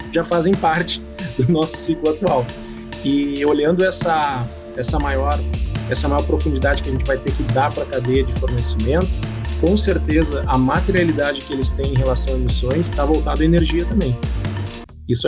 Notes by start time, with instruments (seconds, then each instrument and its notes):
Already playing: ambient pad A3 F4 D5
0.00 cross-stick
0.32 closed hi-hat
0.53 snare
0.75 closed hi-hat
1.19 cross-stick, open hi-hat
1.62 closed hi-hat
1.74 cross-stick
2.05 closed hi-hat
2.27 snare
2.49 cross-stick, closed hi-hat
2.93 cross-stick, open hi-hat
3.36 closed hi-hat
3.48 cross-stick
3.79 closed hi-hat
4.01 snare
4.23 closed hi-hat
4.88 sub bass D2, ambient pad A3 F4 D5, kick, closed hi-hat
5.00 cross-stick
5.10 closed hi-hat
5.32 closed hi-hat
5.53 kick, open hi-hat
5.65 sub bass A2
5.75 snare, closed hi-hat
5.97 sub bass D2, cross-stick, closed hi-hat
6.01 closed hi-hat
6.04 closed hi-hat
6.19 closed hi-hat
6.40 closed hi-hat
6.62 kick, closed hi-hat
6.74 cross-stick
6.84 closed hi-hat
6.96 kick
7.06 closed hi-hat
7.27 kick, snare, open hi-hat
7.39 sub bass A2
7.49 snare, closed hi-hat
7.61 cross-stick
7.71 closed hi-hat
7.75 closed hi-hat
7.78 closed hi-hat
7.93 closed hi-hat
8.05 cross-stick
8.14 sub bass D2, kick, closed hi-hat
8.36 sub bass D2, ambient pad C5, kick, closed hi-hat
8.48 cross-stick
8.58 closed hi-hat
8.80 closed hi-hat
9.01 kick, open hi-hat
9.13 sub bass A2
9.23 snare, closed hi-hat
9.45 sub bass D2, cross-stick, closed hi-hat
9.49 closed hi-hat
9.52 closed hi-hat
9.67 closed hi-hat
9.88 closed hi-hat
10.10 kick, closed hi-hat
10.22 cross-stick
10.32 closed hi-hat
10.44 kick
10.53 closed hi-hat
10.75 kick, snare, open hi-hat
10.87 sub bass A2
10.97 snare, closed hi-hat
11.09 cross-stick
11.19 closed hi-hat
11.23 closed hi-hat
11.26 closed hi-hat
11.40 closed hi-hat
11.52 cross-stick
11.62 sub bass D2, kick, closed hi-hat
11.84 sub bass A#1, ambient pad A#3 D5, kick, closed hi-hat
11.96 cross-stick
12.06 closed hi-hat
12.27 closed hi-hat
12.49 kick, open hi-hat
12.61 sub bass G2
12.71 snare, closed hi-hat
12.93 sub bass A#1, cross-stick, closed hi-hat
12.96 closed hi-hat
13.00 closed hi-hat
13.14 closed hi-hat
13.36 closed hi-hat
13.58 kick, closed hi-hat
13.70 cross-stick
13.79 closed hi-hat
13.92 kick
14.01 closed hi-hat
14.23 kick, snare, open hi-hat
14.35 sub bass G2
14.45 snare, closed hi-hat
14.57 cross-stick
14.67 closed hi-hat
14.71 closed hi-hat
14.74 closed hi-hat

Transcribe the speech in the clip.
já fazem parte do nosso ciclo atual. E olhando essa, essa maior essa maior profundidade que a gente vai ter que dar para a cadeia de fornecimento, com certeza a materialidade que eles têm em relação a emissões está voltada à energia também. Isso